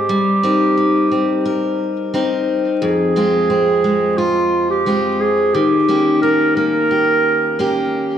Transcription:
0.00 0.17 G#3 medium
0.00 0.43 C4 medium
0.00 1.79 G4 loud
0.09 2.82 G3 medium
0.43 1.11 C4 medium
0.43 0.77 D#4 medium
0.43 1.44 A#4 medium
0.77 2.14 D#4 medium
1.11 2.13 C4 medium
1.45 2.14 A#4 medium
2.14 3.16 C4 medium
2.14 3.16 D#4 medium
2.14 2.90 A#4 medium
2.82 5.55 F2 medium
2.82 4.19 G#4 loud
3.16 3.83 G#3 medium
3.16 3.49 C4 medium
3.16 4.17 F4 medium
3.50 4.86 C4 medium
3.84 4.85 G#3 medium
4.17 4.70 F4 loud
4.17 4.86 F4 medium
4.70 5.22 G4 medium
4.86 5.62 G#3 medium
4.86 5.62 C4 medium
4.86 5.63 F4 medium
5.20 5.55 G#4 loud
5.54 8.18 D#3 medium
5.54 6.22 G4 loud
5.89 6.56 A#3 medium
5.89 6.22 C#4 medium
5.89 6.90 G4 medium
6.22 7.58 C#4 medium
6.22 6.54 A#4 loud
6.56 7.58 A#3 medium
6.56 7.89 A#4 loud
6.91 7.59 G4 medium
7.59 8.18 A#3 medium
7.59 8.18 C#4 medium
7.59 8.18 G4 medium

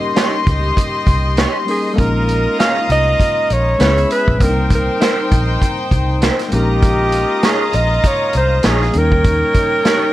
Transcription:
0.00 1.62 G3 medium
0.00 1.63 A#3 medium
0.00 1.64 C#4 medium
0.00 1.65 D#4 medium
0.00 1.94 G4 medium
0.00 1.66 A#4 medium
0.00 1.94 D#5 medium
0.00 1.94 C6 loud
0.15 0.34 D#4 medium
0.15 0.34 G4 medium
0.15 0.34 C#5 medium
0.15 snare loud
0.15 closed hi-hat medium
0.47 0.71 C#2 medium
0.47 kick loud
0.47 closed hi-hat medium
0.77 kick medium
0.77 closed hi-hat loud
1.07 1.45 C2 medium
1.07 kick loud
1.07 closed hi-hat medium
1.37 1.55 D#4 medium
1.37 1.56 G4 medium
1.37 1.56 C#5 medium
1.37 snare loud
1.37 closed hi-hat medium
1.66 1.97 G3 soft
1.66 1.94 A#3 soft
1.66 1.96 C#4 soft
1.66 1.97 D#4 soft
1.66 1.99 A#4 medium
1.66 open hi-hat medium
1.70 1.92 G#4 medium
1.94 3.74 G#3 medium
1.94 3.75 A#3 medium
1.94 3.76 C#4 medium
1.94 2.02 A4 medium
1.98 2.46 A#1 loud
1.98 3.77 D#4 medium
1.98 3.77 F4 medium
1.98 3.77 A#4 medium
1.98 2.59 A#4 loud
1.98 3.76 D#5 medium
1.98 3.76 A#5 loud
1.98 kick loud
1.98 closed hi-hat medium
2.29 closed hi-hat medium
2.58 2.76 D#4 medium
2.58 2.77 G#4 medium
2.58 2.77 C#5 medium
2.58 2.88 F5 loud
2.58 snare loud
2.58 closed hi-hat medium
2.89 3.13 C2 medium
2.89 3.54 D#5 loud
2.89 closed hi-hat medium
3.20 kick medium
3.20 closed hi-hat medium
3.50 3.74 A#1 medium
3.50 4.11 C#5 loud
3.50 closed hi-hat medium
3.78 4.04 C#2 loud
3.78 4.40 G#3 medium
3.78 4.40 B3 medium
3.78 4.40 C#4 medium
3.78 3.98 E4 medium
3.78 4.41 E4 medium
3.78 4.39 G#4 medium
3.78 3.98 B4 medium
3.78 4.42 B4 medium
3.78 3.98 C#5 medium
3.78 4.39 E5 medium
3.78 4.39 B5 medium
3.78 snare loud
3.78 closed hi-hat medium
3.98 closed hi-hat medium
4.11 4.44 B4 loud
4.11 closed hi-hat medium
4.28 4.41 A#1 medium
4.28 kick loud
4.37 4.88 C2 loud
4.37 6.47 G3 medium
4.37 6.48 A#3 medium
4.37 6.49 C4 medium
4.37 6.49 D#4 medium
4.37 6.49 C5 loud
4.37 6.48 G5 loud
4.37 kick loud
4.37 closed hi-hat loud
4.42 4.49 D4 medium
4.42 4.72 A#4 loud
4.42 6.50 A#4 medium
4.49 6.52 D#4 medium
4.70 kick loud
4.70 closed hi-hat medium
4.75 5.90 A#4 medium
5.00 5.18 D#4 medium
5.00 5.19 A#4 medium
5.00 5.19 C5 medium
5.00 snare loud
5.00 closed hi-hat medium
5.32 5.56 A#1 loud
5.32 kick loud
5.32 closed hi-hat medium
5.62 kick medium
5.62 closed hi-hat medium
5.91 6.29 C2 medium
5.91 kick loud
5.91 closed hi-hat medium
6.22 6.40 D#4 medium
6.22 6.40 A#4 medium
6.22 6.40 C5 medium
6.22 snare loud
6.22 closed hi-hat medium
6.39 snare soft
6.39 closed hi-hat medium
6.48 8.89 G#3 medium
6.48 8.90 A#3 medium
6.48 8.90 C#4 medium
6.48 closed hi-hat medium
6.53 7.24 A#1 loud
6.53 8.91 D#4 medium
6.53 8.91 F4 medium
6.53 7.48 G4 loud
6.53 8.92 A#4 medium
6.53 8.91 D#5 medium
6.53 8.91 A#5 loud
6.82 kick loud
6.82 closed hi-hat medium
7.12 closed hi-hat medium
7.43 7.61 D#4 medium
7.43 7.61 G#4 medium
7.43 7.77 G#4 medium
7.43 7.62 C#5 medium
7.43 snare loud
7.43 closed hi-hat medium
7.73 7.98 A#1 medium
7.73 8.09 D#5 loud
7.73 closed hi-hat medium
8.04 8.36 C#5 loud
8.04 kick medium
8.04 closed hi-hat medium
8.33 8.58 C2 medium
8.33 closed hi-hat medium
8.37 8.69 C5 loud
8.63 8.89 A#1 loud
8.63 8.82 D#4 medium
8.63 8.82 G#4 medium
8.63 8.82 C#5 medium
8.63 snare loud
8.63 closed hi-hat medium
8.68 9.00 G#4 medium
8.82 snare soft
8.91 10.12 G3 medium
8.91 10.12 A#3 medium
8.91 10.12 C#4 medium
8.91 closed hi-hat medium
8.95 9.42 D#2 loud
8.95 10.12 D#4 medium
8.95 10.12 A#4 medium
8.95 10.12 A#4 loud
8.95 10.12 C#5 medium
8.95 10.12 G5 loud
9.12 kick loud
9.24 kick loud
9.24 closed hi-hat medium
9.54 kick loud
9.54 closed hi-hat medium
9.85 10.03 D#4 medium
9.85 10.04 G4 loud
9.85 10.04 C#5 medium
9.85 snare loud
9.85 closed hi-hat medium

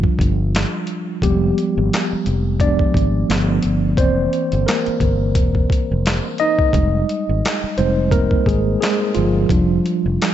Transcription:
0.00 1.23 F3 medium
0.00 1.23 G3 medium
0.00 1.23 D4 medium
0.00 0.83 F4 medium
0.00 kick medium
0.19 0.64 G1 medium
0.19 kick medium
0.19 closed hi-hat medium
0.55 snare loud
0.55 clap medium
0.55 closed hi-hat medium
0.87 closed hi-hat medium
1.22 1.51 F1 loud
1.22 2.60 F3 soft
1.22 2.57 G3 medium
1.22 2.61 G#3 soft
1.22 2.61 B3 medium
1.22 2.64 G4 medium
1.22 kick loud
1.22 closed hi-hat medium
1.58 closed hi-hat medium
1.78 1.89 G#1 medium
1.93 snare loud
1.93 clap medium
1.93 closed hi-hat medium
2.13 muted fretless electric bass stroke medium
2.26 2.83 F1 medium
2.26 closed hi-hat medium
2.60 2.92 F3 medium
2.60 2.92 G#3 soft
2.60 2.92 B3 medium
2.60 3.95 D4 medium
2.60 3.99 D5 loud
2.60 kick loud
2.60 closed hi-hat medium
2.79 kick medium
2.94 3.23 G#1 medium
2.94 kick loud
2.94 closed hi-hat medium
3.29 3.58 G1 loud
3.29 3.76 F3 medium
3.29 3.77 A3 medium
3.29 3.77 B3 medium
3.29 snare loud
3.29 clap medium
3.29 closed hi-hat medium
3.63 3.98 G1 medium
3.63 closed hi-hat medium
3.97 4.26 F1 loud
3.97 6.70 E3 medium
3.97 4.67 A#3 medium
3.97 4.64 C4 medium
3.97 4.69 C5 loud
3.97 6.70 D5 medium
3.97 kick loud
3.97 closed hi-hat medium
4.33 closed hi-hat medium
4.52 4.65 G1 medium
4.52 closed hi-hat soft
4.66 6.01 A#3 medium
4.66 6.00 A#4 medium
4.66 snare loud
4.66 clap medium
4.66 closed hi-hat medium
4.86 muted fretless electric bass stroke soft
4.86 closed hi-hat soft
5.00 5.36 G1 medium
5.00 kick loud
5.00 closed hi-hat medium
5.35 5.64 E1 medium
5.35 kick loud
5.35 closed hi-hat medium
5.55 kick medium
5.70 kick loud
5.70 closed hi-hat medium
5.91 6.19 F1 medium
6.06 snare loud
6.06 clap medium
6.06 closed hi-hat medium
6.38 6.74 D#4 medium
6.38 7.81 D#5 loud
6.38 closed hi-hat medium
6.59 kick medium
6.73 7.02 F1 loud
6.73 7.21 G3 medium
6.73 7.22 G#3 medium
6.73 7.22 D#4 medium
6.73 kick loud
6.73 closed hi-hat medium
7.09 closed hi-hat medium
7.29 7.41 G#1 medium
7.45 snare loud
7.45 clap medium
7.45 closed hi-hat medium
7.64 muted fretless electric bass stroke medium
7.78 8.35 F1 loud
7.78 8.08 G3 soft
7.78 8.09 G#3 soft
7.78 8.10 C4 medium
7.78 8.09 D#4 soft
7.78 8.09 C5 medium
7.78 closed hi-hat medium
8.11 8.28 A#3 medium
8.11 8.27 A#4 loud
8.11 kick loud
8.11 closed hi-hat medium
8.31 kick medium
8.46 8.75 G#1 medium
8.46 8.79 G#3 medium
8.46 8.79 G#4 medium
8.46 kick medium
8.46 closed hi-hat medium
8.81 9.13 G#3 medium
8.81 9.16 G#4 medium
8.81 snare loud
8.81 clap medium
8.81 closed hi-hat medium
9.15 9.44 G1 medium
9.15 9.49 F3 medium
9.15 10.34 F4 medium
9.15 closed hi-hat medium
9.49 9.78 F1 loud
9.49 10.34 F3 medium
9.49 10.34 G3 soft
9.49 10.34 D4 medium
9.49 kick loud
9.49 closed hi-hat medium
9.86 closed hi-hat medium
10.06 10.17 F1 medium
10.22 snare loud
10.22 clap medium
10.22 closed hi-hat medium

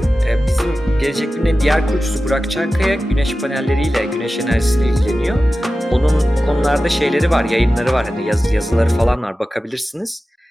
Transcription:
0.02 0.83 G#1 loud
0.02 4.48 G#3 medium
0.02 0.58 A#3 medium
0.02 4.48 C4 medium
0.02 2.25 D#4 medium
0.02 0.60 C5 loud
0.02 kick loud
0.02 shaker soft
0.20 shaker soft
0.48 kick medium
0.48 shaker medium
0.58 0.75 F4 medium
0.58 1.16 A#4 loud
0.58 clap medium
0.58 shaker soft
0.76 shaker soft
0.87 1.00 G#1 medium
0.87 1.03 D#4 medium
1.04 shaker medium
1.14 1.58 A#3 medium
1.14 1.99 G#4 medium
1.14 shaker medium
1.32 shaker soft
1.43 2.51 G#1 medium
1.60 1.71 F3 medium
1.60 shaker medium
1.71 clap loud
1.71 shaker medium
1.88 2.42 C4 medium
1.88 shaker soft
2.16 shaker medium
2.27 4.49 F4 medium
2.27 shaker soft
2.44 shaker soft
2.55 2.70 F4 medium
2.72 2.83 F3 medium
2.72 kick medium
2.72 shaker medium
2.83 2.99 A#3 medium
2.83 clap medium
2.83 shaker soft
3.00 3.26 G#3 medium
3.00 shaker soft
3.11 3.24 G#1 medium
3.28 3.54 F4 medium
3.28 shaker medium
3.39 shaker medium
3.56 3.67 D#4 medium
3.56 shaker soft
3.67 3.83 G#4 medium
3.67 kick medium
3.84 kick medium
3.84 shaker medium
3.95 4.11 C4 medium
3.95 clap loud
3.95 shaker medium
4.12 4.22 F4 medium
4.12 shaker soft
4.23 4.39 A#4 medium
4.40 4.50 G#3 medium
4.40 shaker medium
4.49 5.31 A#1 loud
4.49 5.88 F3 medium
4.49 5.88 G#3 medium
4.49 5.89 A#3 medium
4.49 5.07 A#3 medium
4.49 5.89 C#4 medium
4.49 9.17 G#4 medium
4.49 5.03 G#4 medium
4.49 9.17 F5 medium
4.49 8.96 G#5 medium
4.49 8.96 A#5 medium
4.49 kick loud
4.49 shaker medium
4.53 5.90 G#4 medium
4.68 shaker soft
4.96 kick loud
4.96 shaker medium
5.02 5.10 C5 medium
5.08 5.24 F4 medium
5.08 5.65 A#4 loud
5.08 shaker medium
5.25 shaker soft
5.35 5.48 A#1 medium
5.35 5.52 D#4 medium
5.35 kick medium
5.53 shaker medium
5.64 6.07 A#3 medium
5.64 6.14 C5 loud
5.64 clap medium
5.64 shaker medium
5.81 shaker soft
5.91 6.99 A#1 medium
5.91 6.45 F3 medium
5.91 6.45 G#3 medium
5.91 6.45 A#3 medium
5.91 6.45 C#4 medium
5.91 6.46 G#4 medium
5.91 kick loud
6.08 6.19 F3 loud
6.08 shaker medium
6.14 6.21 C5 medium
6.20 6.65 A#4 medium
6.20 shaker medium
6.36 6.91 C4 medium
6.36 shaker soft
6.47 6.73 F3 medium
6.47 6.73 G#3 medium
6.47 6.73 A#3 medium
6.47 6.74 C#4 medium
6.47 6.74 G#4 loud
6.64 shaker medium
6.74 8.68 F3 medium
6.74 8.69 G#3 medium
6.74 8.69 A#3 medium
6.74 8.70 G#4 medium
6.74 shaker medium
6.92 shaker soft
7.04 7.19 F4 medium
7.20 7.31 F3 medium
7.20 kick loud
7.20 shaker medium
7.31 7.48 A#3 medium
7.31 shaker medium
7.48 7.75 G#3 medium
7.48 shaker soft
7.60 7.73 A#1 medium
7.76 8.03 F4 medium
7.76 shaker medium
7.88 kick medium
7.88 clap medium
7.88 shaker medium
8.05 8.16 D#4 medium
8.05 shaker soft
8.16 8.43 F4 medium
8.33 kick loud
8.33 shaker medium
8.44 8.57 G#1 medium
8.44 8.59 A#4 loud
8.44 shaker medium
8.61 8.71 G#3 medium
8.61 shaker soft
8.71 8.95 D#2 medium
8.71 8.97 F3 medium
8.71 8.97 G#3 medium
8.71 8.97 A#3 medium
8.71 8.88 A#3 loud
8.71 8.98 C#4 medium
8.71 8.98 G#4 loud
8.89 8.99 F4 medium
8.89 shaker medium
8.98 9.17 F1 loud
8.98 9.17 F3 medium
8.98 9.17 G#3 medium
8.98 9.17 A#3 medium
8.98 9.17 C4 medium
8.98 9.17 D#4 medium
8.98 9.17 A#4 loud
8.98 kick loud
8.98 shaker medium
9.02 9.17 G#4 medium

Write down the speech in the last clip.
Ee, bizim Gelecek Bilim'in diğer kurucusu Burak Çankaya güneş panelleriyle, güneş enerjisiyle ilgileniyor. Onun konularda şeyleri var, yayınları var, hani yaz- yazıları falan var, bakabilirsiniz.